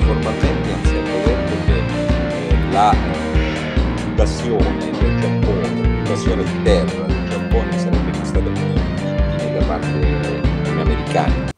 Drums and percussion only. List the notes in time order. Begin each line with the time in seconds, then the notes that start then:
0.02 kick
0.22 open hi-hat
0.41 kick, snare, clap
0.64 open hi-hat
0.85 kick
1.06 open hi-hat
1.25 kick, snare, clap
1.47 open hi-hat
1.68 kick
1.89 open hi-hat
2.09 kick, snare, clap
2.30 open hi-hat
2.51 kick
2.72 snare, clap, open hi-hat
2.92 kick, snare, clap
3.14 open hi-hat
3.35 kick, crash
3.56 closed hi-hat
3.77 kick, snare
3.97 closed hi-hat
4.18 kick
4.39 closed hi-hat
4.60 kick, snare
4.81 closed hi-hat
4.92 snare
5.01 kick
5.22 closed hi-hat
5.43 kick, snare
5.64 closed hi-hat
5.85 kick
6.06 closed hi-hat
6.26 kick, snare
6.46 closed hi-hat
6.67 kick
6.88 closed hi-hat
7.09 kick, snare
7.31 closed hi-hat
7.51 kick
7.72 closed hi-hat
7.92 kick, snare
8.13 closed hi-hat
8.35 kick
8.56 closed hi-hat
8.76 kick, snare
8.97 closed hi-hat
9.19 kick
9.39 closed hi-hat
9.61 kick, snare
9.82 closed hi-hat
10.03 kick
10.23 closed hi-hat
10.44 kick, snare
10.65 closed hi-hat
10.86 kick
11.06 closed hi-hat
11.17 snare
11.28 kick, snare
11.48 closed hi-hat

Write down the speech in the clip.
formalmente hanno sempre detto che eh, la, eh, l'invasione del Giappone, un'invasione mm. di terra del Giappone sarebbe costata milioni di vittime da parte mm. di vittime americane.